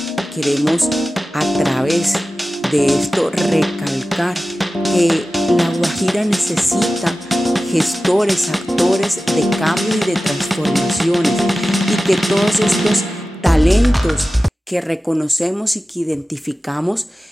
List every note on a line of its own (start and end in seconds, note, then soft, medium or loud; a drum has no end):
0.00 0.78 A#3 medium
0.00 0.78 C4 medium
0.00 0.78 D#4 loud
0.07 closed hi-hat medium
0.18 kick loud
0.18 snare medium
0.18 closed hi-hat soft
0.43 open hi-hat loud
0.57 closed hi-hat medium
0.67 kick loud
0.67 snare medium
0.67 closed hi-hat medium
0.81 0.90 A#3 medium
0.81 0.90 C4 medium
0.81 0.90 D#4 loud
0.92 1.03 A#3 medium
0.92 1.04 C4 medium
0.92 1.04 D#4 loud
0.92 open hi-hat loud
1.06 closed hi-hat medium
1.16 kick loud
1.16 snare medium
1.16 closed hi-hat medium
1.41 1.52 G3 medium
1.41 1.52 D4 medium
1.41 1.52 F4 loud
1.41 open hi-hat loud
1.55 2.75 G3 medium
1.55 2.75 D4 medium
1.55 2.75 F4 loud
1.55 closed hi-hat medium
1.65 kick loud
1.65 snare medium
1.65 closed hi-hat soft
1.90 open hi-hat loud
2.04 closed hi-hat medium
2.15 kick loud
2.15 snare medium
2.15 closed hi-hat medium
2.39 open hi-hat loud
2.54 closed hi-hat medium
2.64 kick loud
2.64 snare medium
2.64 closed hi-hat soft
2.78 2.87 G3 medium
2.78 2.87 D4 medium
2.78 2.87 F4 loud
2.88 3.00 G3 medium
2.88 3.00 D4 medium
2.88 3.00 F4 loud
2.88 open hi-hat loud
3.03 closed hi-hat medium
3.13 kick loud
3.13 snare medium
3.13 closed hi-hat soft
3.38 3.48 G3 medium
3.38 3.48 D4 medium
3.38 3.48 F4 loud
3.38 open hi-hat loud
3.52 4.71 G3 medium
3.52 4.71 D4 medium
3.52 4.71 F4 loud
3.52 closed hi-hat medium
3.62 kick loud
3.62 snare medium
3.62 closed hi-hat soft
3.87 kick medium
3.87 open hi-hat loud
4.01 closed hi-hat medium
4.11 kick loud
4.11 snare medium
4.11 closed hi-hat medium
4.36 open hi-hat loud
4.50 closed hi-hat medium
4.60 kick loud
4.60 snare medium
4.60 closed hi-hat soft
4.75 4.84 G3 medium
4.75 4.84 D4 medium
4.75 4.84 F4 loud
4.85 4.97 G3 loud
4.85 4.97 D4 medium
4.85 4.97 F4 loud
4.85 open hi-hat loud
4.99 closed hi-hat medium
5.10 kick loud
5.10 snare medium
5.10 closed hi-hat soft
5.34 5.45 G3 loud
5.34 5.45 D4 medium
5.34 5.45 F4 loud
5.34 open hi-hat loud
5.48 6.68 A#3 medium
5.48 6.68 C4 medium
5.48 6.68 F4 loud
5.48 closed hi-hat medium
5.59 kick loud
5.59 snare medium
5.59 closed hi-hat medium
5.59 shaker soft
5.73 shaker soft
5.84 snare medium
5.84 open hi-hat loud
5.84 shaker medium
5.98 closed hi-hat medium
5.98 shaker soft
6.08 kick loud
6.08 snare medium
6.08 closed hi-hat medium
6.08 shaker soft
6.23 shaker soft
6.33 snare medium
6.33 open hi-hat loud
6.33 shaker medium
6.47 closed hi-hat medium
6.47 shaker soft
6.57 kick loud
6.57 snare medium
6.57 closed hi-hat soft
6.57 shaker soft
6.71 6.80 A#3 medium
6.71 6.80 C4 medium
6.71 6.80 F4 loud
6.71 shaker soft
6.82 6.94 A#3 loud
6.82 6.94 C4 medium
6.82 6.94 F4 loud
6.82 snare medium
6.82 open hi-hat loud
6.82 shaker medium
6.96 closed hi-hat medium
6.96 shaker soft
7.06 kick loud
7.06 snare medium
7.06 closed hi-hat medium
7.06 shaker soft
7.21 shaker soft
7.31 7.42 A#3 medium
7.31 7.42 C4 medium
7.31 7.42 F4 loud
7.31 snare medium
7.31 open hi-hat loud
7.31 shaker medium
7.45 8.65 A#3 medium
7.45 8.65 C4 medium
7.45 8.65 F4 loud
7.45 closed hi-hat medium
7.45 shaker soft
7.56 kick loud
7.56 snare medium
7.56 closed hi-hat medium
7.56 shaker soft
7.70 shaker soft
7.80 kick medium
7.80 snare medium
7.80 open hi-hat loud
7.80 shaker medium
7.94 closed hi-hat medium
7.94 shaker soft
8.05 kick loud
8.05 snare medium
8.05 closed hi-hat medium
8.05 shaker soft
8.19 shaker soft
8.29 snare medium
8.29 open hi-hat loud
8.29 shaker medium
8.44 closed hi-hat medium
8.44 shaker soft
8.54 kick loud
8.54 snare medium
8.54 closed hi-hat medium
8.54 shaker soft
8.68 8.77 A#3 loud
8.68 8.77 C4 medium
8.68 8.77 F4 loud
8.68 shaker soft
8.78 8.90 A#3 medium
8.78 8.90 C4 medium
8.78 8.90 F4 loud
8.78 snare medium
8.78 open hi-hat loud
8.78 shaker medium
8.93 closed hi-hat medium
8.93 shaker soft
9.03 kick loud
9.03 snare medium
9.03 closed hi-hat medium
9.03 shaker soft
9.18 shaker soft
9.28 9.39 A#3 loud
9.28 9.39 C4 medium
9.28 9.39 F4 loud
9.28 snare medium
9.28 open hi-hat loud
9.28 shaker medium
9.42 10.61 G3 medium
9.42 10.62 A#3 medium
9.42 10.62 F4 loud
9.42 closed hi-hat medium
9.42 shaker soft
9.52 kick loud
9.52 snare medium
9.52 closed hi-hat medium
9.52 shaker soft
9.67 snare medium
9.67 shaker soft
9.77 snare medium
9.77 open hi-hat loud
9.77 shaker medium
9.91 snare medium
9.91 closed hi-hat medium
9.91 shaker soft
10.02 kick loud
10.02 snare medium
10.02 closed hi-hat medium
10.02 shaker soft
10.16 snare medium
10.16 shaker soft
10.26 snare loud
10.26 open hi-hat loud
10.26 shaker medium
10.40 snare medium
10.40 closed hi-hat medium
10.40 shaker soft
10.51 kick loud
10.51 snare medium
10.51 closed hi-hat medium
10.51 shaker soft
10.65 10.74 G3 medium
10.65 10.74 A#3 medium
10.65 10.74 F4 loud
10.65 snare medium
10.65 shaker soft
10.75 10.87 G3 loud
10.75 10.87 A#3 medium
10.75 10.87 F4 loud
10.75 snare loud
10.75 open hi-hat loud
10.75 shaker medium
10.90 snare medium
10.90 closed hi-hat medium
10.90 shaker soft
11.00 kick loud
11.00 snare loud
11.00 closed hi-hat medium
11.00 shaker soft
11.14 snare medium
11.14 shaker soft
11.24 11.35 G3 loud
11.24 11.35 A#3 medium
11.24 11.35 F4 loud
11.24 snare loud
11.24 open hi-hat loud
11.24 shaker medium
11.39 12.58 G3 medium
11.39 12.58 A#3 medium
11.39 12.58 F4 loud
11.39 snare loud
11.39 closed hi-hat medium
11.39 shaker soft
11.49 kick loud
11.49 snare loud
11.49 closed hi-hat medium
11.49 shaker soft
11.56 snare medium
11.63 snare medium
11.63 shaker soft
11.69 snare medium
11.74 kick medium
11.74 snare loud
11.74 open hi-hat loud
11.74 shaker medium
11.81 snare medium
11.88 snare medium
11.88 closed hi-hat medium
11.88 shaker soft
11.93 snare medium
11.98 kick loud
11.98 snare loud
11.98 closed hi-hat medium
11.98 shaker soft
12.06 snare medium
12.13 snare medium
12.13 shaker soft
12.18 snare medium
12.23 snare loud
12.23 open hi-hat loud
12.23 shaker medium
12.30 snare medium
12.37 snare medium
12.37 closed hi-hat medium
12.37 shaker soft
12.42 snare loud
12.47 kick loud
12.47 snare loud
12.47 closed hi-hat medium
12.47 shaker soft
12.55 snare loud
12.62 12.70 G3 medium
12.62 12.70 A#3 medium
12.62 12.70 F4 loud
12.62 snare medium
12.62 shaker soft
12.67 snare loud
12.72 12.97 G3 medium
12.72 12.97 A#3 medium
12.72 12.97 F4 loud
12.72 snare loud
12.72 open hi-hat loud
12.72 shaker medium
12.79 snare medium
12.86 snare loud
12.86 closed hi-hat medium
12.86 shaker soft
12.92 snare loud
13.46 13.72 C2 loud
13.46 14.20 A#3 loud
13.46 14.20 C4 medium
13.46 14.20 D#4 loud
13.46 kick loud
13.46 closed hi-hat medium
13.46 crash loud
13.46 shaker soft
13.60 shaker soft
13.70 14.25 G1 loud
13.70 open hi-hat loud
13.70 shaker medium
13.85 finger snap medium
13.85 closed hi-hat medium
13.85 shaker soft
13.95 kick loud
13.95 clap loud
13.95 closed hi-hat medium
13.95 shaker soft
14.09 finger snap medium
14.09 shaker soft
14.20 open hi-hat loud
14.20 shaker medium
14.34 14.40 A#1 medium
14.34 closed hi-hat medium
14.34 shaker soft
14.44 kick loud
14.44 closed hi-hat medium
14.44 shaker soft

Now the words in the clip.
Queremos a través de esto recalcar que la Guajira necesita gestores, actores de cambios y de transformaciones y que todos estos talentos que reconocemos y que identificamos